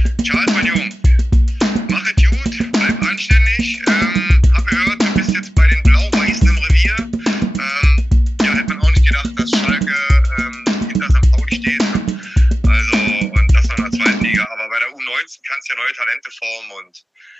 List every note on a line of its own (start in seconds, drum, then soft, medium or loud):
0.05 closed hi-hat medium
0.05 muted conga soft
0.19 closed hi-hat medium
0.19 high conga medium
0.34 closed hi-hat soft
0.34 high conga medium
0.47 snare loud
0.47 closed hi-hat loud
0.47 muted conga soft
0.63 closed hi-hat medium
0.63 muted conga soft
0.63 high conga medium
0.75 closed hi-hat medium
0.75 low conga medium
0.91 closed hi-hat medium
1.04 kick loud
1.04 closed hi-hat loud
1.19 closed hi-hat medium
1.19 muted conga soft
1.32 kick loud
1.32 closed hi-hat medium
1.32 high conga medium
1.48 closed hi-hat soft
1.60 snare loud
1.60 closed hi-hat medium
1.60 muted conga soft
1.75 closed hi-hat soft
1.75 muted conga soft
1.75 high conga medium
1.89 closed hi-hat medium
1.89 low conga medium
2.05 closed hi-hat medium
2.17 kick loud
2.17 closed hi-hat medium
2.17 muted conga soft
2.32 closed hi-hat medium
2.32 muted conga soft
2.46 closed hi-hat medium
2.46 high conga medium
2.60 closed hi-hat soft
2.60 high conga medium
2.73 snare loud
2.73 closed hi-hat loud
2.73 muted conga soft
2.89 closed hi-hat medium
2.89 muted conga soft
2.89 high conga medium
3.02 closed hi-hat medium
3.02 low conga medium
3.17 closed hi-hat medium
3.31 kick loud
3.31 closed hi-hat loud
3.31 muted conga soft
3.46 closed hi-hat medium
3.59 closed hi-hat medium
3.59 high conga medium
3.74 closed hi-hat medium
3.86 snare loud
3.86 closed hi-hat loud
4.02 closed hi-hat medium
4.02 muted conga soft
4.02 high conga medium
4.15 closed hi-hat medium
4.15 low conga medium
4.30 kick medium
4.30 closed hi-hat medium
4.44 kick loud
4.44 closed hi-hat medium
4.44 muted conga soft
4.58 closed hi-hat medium
4.58 muted conga soft
4.72 closed hi-hat medium
4.72 high conga medium
4.87 closed hi-hat soft
4.87 high conga medium
5.00 snare loud
5.00 closed hi-hat medium
5.00 muted conga soft
5.16 closed hi-hat medium
5.16 high conga medium
5.16 low conga medium
5.28 closed hi-hat medium
5.28 low conga medium
5.43 closed hi-hat medium
5.57 kick loud
5.57 closed hi-hat medium
5.57 muted conga soft
5.72 closed hi-hat soft
5.72 muted conga soft
5.85 kick loud
5.85 closed hi-hat medium
5.85 high conga medium
6.00 closed hi-hat soft
6.12 snare loud
6.12 closed hi-hat loud
6.12 muted conga soft
6.28 closed hi-hat medium
6.28 high conga medium
6.41 kick medium
6.41 open hi-hat medium
6.41 low conga medium
6.57 closed hi-hat soft
6.70 kick loud
6.70 closed hi-hat medium
6.85 closed hi-hat soft
6.85 muted conga soft
6.98 closed hi-hat medium
6.98 high conga medium
7.13 closed hi-hat soft
7.13 high conga medium
7.26 snare loud
7.26 closed hi-hat medium
7.26 muted conga soft
7.42 closed hi-hat soft
7.42 muted conga soft
7.42 high conga medium
7.42 low conga medium
7.55 closed hi-hat medium
7.55 low conga medium
7.69 closed hi-hat soft
7.83 kick loud
7.83 closed hi-hat medium
7.83 muted conga soft
7.98 closed hi-hat soft
7.98 muted conga soft
8.11 kick medium
8.11 closed hi-hat medium
8.11 high conga medium
8.26 closed hi-hat soft
8.39 snare loud
8.39 closed hi-hat medium
8.39 muted conga soft
8.54 closed hi-hat medium
8.54 muted conga soft
8.54 high conga medium
8.68 closed hi-hat medium
8.68 low conga medium
8.83 kick medium
8.83 closed hi-hat soft
8.97 kick loud
8.97 closed hi-hat medium
9.11 closed hi-hat soft
9.11 muted conga soft
9.25 closed hi-hat medium
9.25 high conga medium
9.39 closed hi-hat soft
9.39 high conga medium
9.53 snare loud
9.53 closed hi-hat medium
9.68 closed hi-hat soft
9.68 muted conga soft
9.68 high conga medium
9.68 low conga medium
9.81 closed hi-hat medium
9.81 low conga medium
9.96 closed hi-hat soft
10.10 kick loud
10.10 closed hi-hat medium
10.25 closed hi-hat soft
10.38 closed hi-hat medium
10.38 high conga medium
10.53 closed hi-hat soft
10.66 snare loud
10.66 closed hi-hat medium
10.66 muted conga soft
10.81 closed hi-hat medium
10.81 high conga medium
10.95 closed hi-hat medium
10.95 low conga medium
11.09 kick medium
11.09 closed hi-hat soft
11.23 kick loud
11.23 closed hi-hat loud
11.38 closed hi-hat medium
11.38 muted conga soft
11.52 closed hi-hat medium
11.52 high conga medium
11.67 closed hi-hat soft
11.67 high conga medium
11.80 snare loud
11.80 closed hi-hat medium
11.80 muted conga soft
11.95 closed hi-hat soft
11.95 muted conga soft
11.95 high conga medium
11.95 low conga medium
12.08 closed hi-hat medium
12.08 low conga medium
12.23 closed hi-hat soft
12.36 kick loud
12.36 closed hi-hat medium
12.36 muted conga soft
12.51 closed hi-hat soft
12.51 muted conga soft
12.64 kick medium
12.64 closed hi-hat medium
12.64 high conga medium
12.79 closed hi-hat soft
12.92 snare loud
12.92 closed hi-hat medium
13.07 closed hi-hat medium
13.07 high conga medium
13.21 closed hi-hat medium
13.21 low conga medium
13.36 kick medium
13.36 closed hi-hat soft
13.49 kick loud
13.49 closed hi-hat medium
13.64 closed hi-hat medium
13.64 muted conga soft
13.77 closed hi-hat medium
13.77 high conga medium
13.93 closed hi-hat soft
13.93 high conga medium
14.06 snare loud
14.06 closed hi-hat medium
14.21 closed hi-hat soft
14.21 muted conga soft
14.21 high conga medium
14.21 low conga medium
14.34 closed hi-hat medium
14.34 high conga soft
14.34 low conga medium